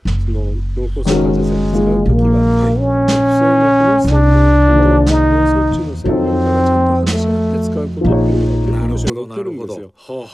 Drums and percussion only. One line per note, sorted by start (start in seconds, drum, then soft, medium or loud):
0.07 brush sweep soft
0.07 snare soft
1.07 brush sweep soft
1.07 snare soft
1.07 hi-hat pedal soft
2.08 brush sweep soft
3.08 brush sweep soft
3.08 snare soft
3.08 hi-hat pedal soft
4.07 brush sweep soft
4.07 snare soft
5.06 brush sweep soft
5.06 snare soft
5.06 hi-hat pedal soft
6.07 brush sweep soft
7.06 brush sweep soft
7.06 snare soft
7.06 hi-hat pedal medium
8.07 brush sweep soft
9.07 brush sweep soft
9.07 snare soft
9.07 hi-hat pedal soft